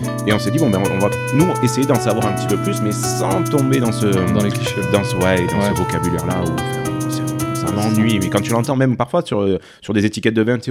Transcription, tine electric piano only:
0.00 2.16 B2 medium
0.00 2.17 A3 medium
0.00 2.18 D4 medium
0.06 2.19 E4 medium
0.06 2.20 D5 medium
2.19 3.81 B2 medium
2.19 3.82 A3 medium
2.23 2.29 C#4 soft
2.23 3.84 E4 medium
2.23 3.85 E5 medium
2.29 3.85 D4 medium
3.85 4.12 B2 soft
3.85 4.13 A3 soft
3.85 4.13 D4 soft
3.85 4.14 E4 soft
3.85 4.14 D5 medium
4.10 6.26 A#2 medium
4.10 6.25 C3 medium
4.10 6.27 D#4 medium
4.16 6.28 F4 medium
4.16 6.29 D5 medium
6.28 8.44 C3 medium
6.28 8.45 A#3 medium
6.28 8.46 D#4 medium
6.34 8.46 F4 medium
6.34 6.40 B4 medium
6.42 8.51 C5 medium

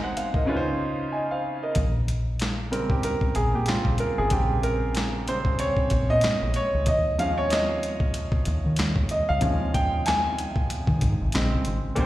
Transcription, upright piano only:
0.00 0.50 G#3 medium
0.00 0.48 D#4 medium
0.00 0.50 F#4 medium
0.00 0.36 A#4 medium
0.00 0.04 C5 loud
0.00 0.15 C5 medium
0.00 0.36 D#5 medium
0.00 0.16 F#5 medium
0.00 0.49 G#5 medium
0.17 0.34 C5 medium
0.17 0.34 F5 medium
0.36 0.66 A#4 medium
0.36 0.66 D#5 medium
0.46 1.51 C#3 medium
0.46 1.52 C#4 medium
0.46 1.53 D#4 medium
0.46 1.53 F4 medium
0.50 0.56 B4 medium
0.56 1.16 C5 medium
1.12 1.30 D#5 soft
1.12 1.30 G#5 medium
1.31 1.61 C5 medium
1.31 1.61 F5 medium
1.63 1.93 A#4 soft
1.63 1.93 D#5 medium
2.71 3.66 C#3 medium
2.71 3.67 G3 soft
2.71 3.67 C4 medium
2.71 2.91 A#4 medium
2.91 3.04 G4 medium
3.04 3.34 A#4 medium
3.36 3.55 G#4 medium
3.55 3.68 G4 medium
3.68 3.96 C#3 soft
3.68 3.96 G3 soft
3.68 3.97 C4 soft
3.68 4.00 F4 medium
4.00 4.19 A#4 medium
4.18 4.32 G#4 medium
4.31 5.23 C#3 soft
4.31 5.23 G3 soft
4.31 5.23 C4 medium
4.31 4.64 G4 medium
4.63 5.29 A#4 medium
5.28 5.56 C#3 soft
5.28 5.56 G3 soft
5.28 5.56 C4 medium
5.28 5.60 C5 medium
5.60 6.06 C#5 medium
6.10 6.56 D#5 medium
6.56 6.88 C#5 medium
6.88 7.20 D#5 medium
7.18 9.39 F3 soft
7.18 9.40 G#3 soft
7.18 9.40 C#4 medium
7.18 7.38 F5 medium
7.38 7.51 C#5 medium
7.51 8.42 D#5 medium
9.11 9.29 D#5 medium
9.29 9.75 F5 medium
9.41 11.29 F3 medium
9.41 11.29 G#3 soft
9.41 11.29 C#4 medium
9.74 9.81 G5 medium
10.06 10.66 G#5 medium
11.34 11.78 C#3 medium
11.34 11.78 G#3 medium
11.34 11.79 C4 medium
11.95 12.05 A#2 medium
11.95 12.05 A#3 medium
11.95 12.05 C#4 medium
11.95 12.05 G4 medium
12.00 12.05 C5 loud

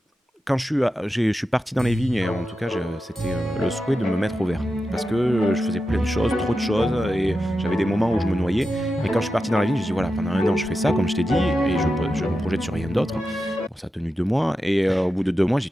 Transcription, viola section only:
2.24 2.58 E4 soft
2.71 3.05 E4 soft
3.61 3.95 A4 soft
4.07 4.40 A4 soft
4.97 5.31 A4 soft
5.42 5.75 A4 medium
6.32 6.66 F#4 medium
6.78 7.12 A4 soft
7.70 8.04 A4 soft
8.15 8.50 E4 soft
9.07 9.41 E4 soft
9.52 9.86 E4 soft
10.41 10.76 F#4 medium
10.87 11.21 F#4 medium
11.32 11.66 F#4 medium
11.77 12.11 F#4 medium
12.23 12.57 F#4 soft
13.15 13.50 E4 soft
13.62 13.68 E4 soft

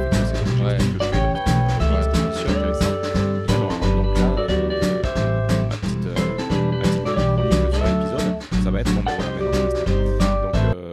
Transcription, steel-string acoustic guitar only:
0.11 0.23 C3 medium
0.11 0.23 G3 medium
0.11 0.24 B3 medium
0.11 0.24 E4 medium
0.11 0.24 G4 medium
0.45 0.67 C3 medium
0.45 0.67 G3 medium
0.45 0.67 B3 medium
0.45 0.67 E4 medium
0.45 0.68 G4 medium
0.78 0.90 C3 medium
0.78 0.90 G3 medium
0.78 0.91 B3 medium
0.78 0.91 E4 medium
0.78 0.91 G4 medium
1.12 1.34 C#3 medium
1.12 1.34 E3 medium
1.12 1.35 A3 medium
1.12 1.35 C#4 medium
1.12 1.35 G4 medium
1.45 1.57 C#3 medium
1.45 1.58 E3 medium
1.45 1.58 A3 medium
1.45 1.58 C#4 medium
1.45 1.58 G4 medium
1.79 2.01 C#3 medium
1.79 2.02 E3 medium
1.79 2.02 A3 medium
1.79 2.02 C#4 medium
1.79 2.02 G4 medium
2.13 2.25 C#3 medium
2.13 2.25 E3 medium
2.13 2.25 A3 medium
2.13 2.25 C#4 medium
2.13 2.25 G4 medium
2.47 2.69 D3 medium
2.47 2.69 G3 medium
2.47 2.69 C4 medium
2.47 2.69 D4 medium
2.47 2.69 G4 medium
2.80 2.92 D3 medium
2.80 2.92 G3 medium
2.80 2.92 C4 medium
2.80 2.92 D4 medium
2.80 2.92 G4 medium
3.14 3.36 D3 medium
3.14 3.36 G3 medium
3.14 3.36 C4 medium
3.14 3.36 D4 medium
3.14 3.36 G4 medium
3.48 3.59 D3 medium
3.48 3.59 G3 medium
3.48 3.60 C4 medium
3.48 3.60 D4 medium
3.48 3.60 G4 medium
3.81 4.03 D3 medium
3.81 4.03 F#3 medium
3.81 4.03 B3 medium
3.81 4.03 D4 medium
3.81 4.04 G4 medium
4.15 4.26 D3 medium
4.15 4.27 F#3 medium
4.15 4.27 B3 medium
4.15 4.27 D4 medium
4.15 4.27 G4 medium
4.48 4.70 D3 medium
4.48 4.70 F#3 medium
4.48 4.70 B3 medium
4.48 4.71 D4 medium
4.48 4.71 G4 medium
4.81 4.93 D3 medium
4.81 4.93 F#3 medium
4.81 4.93 B3 medium
4.81 4.94 D4 medium
4.81 4.94 G4 medium
5.15 5.37 E3 medium
5.15 5.37 G3 medium
5.15 5.37 C4 medium
5.15 5.38 E4 medium
5.15 5.38 A4 medium
5.49 5.61 E3 medium
5.49 5.61 G3 medium
5.49 5.61 C4 medium
5.49 5.61 E4 medium
5.49 5.61 A4 medium
5.82 6.04 E3 medium
5.82 6.05 G3 medium
5.82 6.05 C4 medium
5.82 6.05 E4 medium
5.82 6.05 A4 medium
6.16 6.28 E3 medium
6.16 6.28 G3 medium
6.16 6.28 C4 medium
6.16 6.28 E4 medium
6.16 6.28 A4 medium
6.49 6.72 E3 medium
6.49 6.72 G3 medium
6.49 6.72 D4 medium
6.49 6.72 E4 medium
6.49 6.72 B4 medium
6.83 6.95 E3 medium
6.83 6.95 G3 medium
6.83 6.95 D4 medium
6.83 6.95 E4 medium
6.83 6.95 B4 medium
7.16 7.39 E3 medium
7.16 7.39 G3 medium
7.16 7.39 D4 medium
7.16 7.39 E4 medium
7.16 7.39 B4 medium
7.50 7.62 E3 medium
7.50 7.62 G3 medium
7.50 7.63 D4 medium
7.50 7.63 E4 medium
7.50 7.63 B4 medium
7.84 8.06 D3 medium
7.84 8.06 F#3 medium
7.84 8.06 A3 medium
7.84 8.06 D4 medium
7.84 8.06 F#4 medium
8.18 8.30 D3 medium
8.18 8.30 F#3 medium
8.18 8.30 A3 medium
8.18 8.30 D4 medium
8.18 8.30 F#4 medium
8.51 8.73 D3 medium
8.51 8.73 F#3 medium
8.51 8.74 A3 medium
8.51 8.74 D4 medium
8.51 8.74 F#4 medium
8.85 8.97 D3 medium
8.85 8.97 F#3 medium
8.85 8.97 A3 medium
8.85 8.97 D4 medium
8.85 8.97 F#4 medium
9.19 9.41 C3 medium
9.19 9.41 G3 medium
9.19 9.41 C4 medium
9.19 9.41 D#4 medium
9.19 9.41 G4 medium
9.19 9.41 D5 medium
9.53 9.64 C3 medium
9.53 9.64 G3 medium
9.53 9.65 C4 medium
9.53 9.65 D#4 medium
9.53 9.65 G4 medium
9.53 9.65 D5 medium
9.86 10.08 C3 medium
9.86 10.08 G3 medium
9.86 10.08 C4 medium
9.86 10.09 D#4 medium
9.86 10.09 G4 medium
9.86 10.09 D5 medium
10.20 10.31 C3 medium
10.20 10.32 G3 medium
10.20 10.32 C4 medium
10.20 10.32 D#4 medium
10.20 10.32 G4 medium
10.20 10.32 D5 medium
10.53 10.73 E3 medium
10.53 10.73 A3 medium
10.53 10.73 C4 medium
10.53 10.73 E4 medium
10.53 10.73 B4 medium

